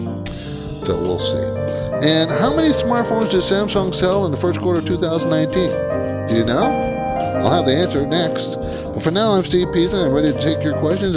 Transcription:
<<
  \new Staff \with { instrumentName = "Upright piano" } { \time 3/4 \key g \minor \tempo 4 = 82 << { r4 a'8 c''8 d''8 ees''8 | d''8 c''8 bes'4. r8 | r4 c''8 c''16 d''16 ees''4 | g''8. f''16 ees''4 c''8. r16 |
r4 bes'8 c''8 d''8 ees''8 | } \\ { r2. | <a' bes'>4 d'4. r8 | r2 <g' c''>4 | <c'' ees''>4 <g' c''>4 <ees' g'>4 |
r2. | } >> }
  \new Staff \with { instrumentName = "Upright piano" } { \clef bass \time 3/4 \key g \minor g,8 d8 g8 bes8 d8 g8 | d,8 d8 g8 bes8 d8 g8 | aes,8 ees8 c'8 ees8 c'8 ees8 | ees,8 ees8 c'8 ees8 c'8 ees8 |
g,8 d8 g8 bes8 d8 g8 | }
>>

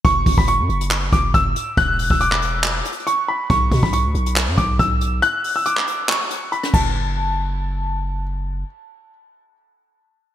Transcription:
<<
  \new Staff \with { instrumentName = "Grand piano" } { \time 4/4 \key fis \minor \tempo 4 = 139 cis'''8. b''16 cis'''4 r8 d'''8 e'''8 r8 | fis'''8. e'''16 d'''2 cis'''8 b''8 | cis'''8. b''16 cis'''4 r8 d'''8 e'''8 r8 | fis'''8. e'''16 d'''4 cis'''4 b''8 a''8~ |
a''2. r4 | r1 | }
  \new Staff \with { instrumentName = "808-style bass" } { \clef bass \time 4/4 \key fis \minor fis,,8 fis,,16 fis,,8 fis,16 fis,,4 fis,,8 fis,,8 r8 | e,,8. e,,4.~ e,,16 r4. | b,,8 b,16 b,,8 d,16 b,,8. fis,16 b,,8 b,,4 | r2. r8 fis,,8~ |
fis,,1 | r1 | }
  \new DrumStaff \with { instrumentName = "Drums" } \drummode { \time 4/4 <hh bd>8 <hho bd>16 bd16 hh8 hh16 hh16 <hc hh>8 <hh bd>8 <hh bd>8 hh8 | <hh bd>8 hho16 bd16 hh16 <hc ss>16 hh8 \tuplet 3/2 { <hc hh>16 r16 r16 hh16 hh16 hh16 } hh4 | <hh bd>8 <hho bd>16 bd16 hh8 hh16 hh16 <hc hh>8 <hh bd>8 <hh bd>8 hh8 | hh8 hho8 hh16 hc16 hh8 <hc hh>8 hh8 hh16 <hh ss>16 <cymc bd>8 |
r4 r4 r4 r4 | r4 r4 r4 r4 | }
>>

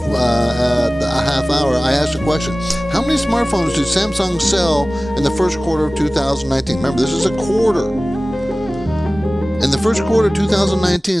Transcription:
<<
  \new Staff \with { instrumentName = "Violin" } { \time 3/4 \key aes \major \tempo 4 = 82 ees''2. | des''2. | bes'2~ bes'8. r16 | c'16 f'16 aes'16 c''16 aes'16 f'16 c'16 f'16 aes'16 c''16 aes'16 f'16 |
ees'16 g'16 aes'16 c''16 aes'16 g'16 ees'16 g'16 aes'16 c''16 aes'16 g'16 | }
  \new Staff \with { instrumentName = "Felt piano" } { \time 3/4 \key aes \major des,4 des'4 <ees' aes'>4 | bes,,4 des'4 <f' bes'>4 | c,4 ees'4 <aes' bes'>4 | f,16 c'16 <aes' c''>16 c8 c'16 <aes' c''>16 c8 c'16 <aes' c''>16 c16 |
ees,16 aes16 <g' c''>16 ees8 aes16 <g' c''>16 ees8 aes16 <g' c''>16 ees16 | }
  \new Staff \with { instrumentName = "Cello" } { \clef bass \time 3/4 \key aes \major fes2. | f2. | aes2~ aes8 r8 | aes2. |
g2. | }
  \new Staff \with { instrumentName = "Sub bass" } { \clef bass \time 3/4 \key aes \major des,2. | bes,,2. | c,2. | f,,2. |
ees,2. | }
>>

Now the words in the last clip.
uh, at a half hour, I asked a question. How many smartphones did Samsung sell in the first quarter of 2019? Remember, this is a quarter. In the first quarter of 2019,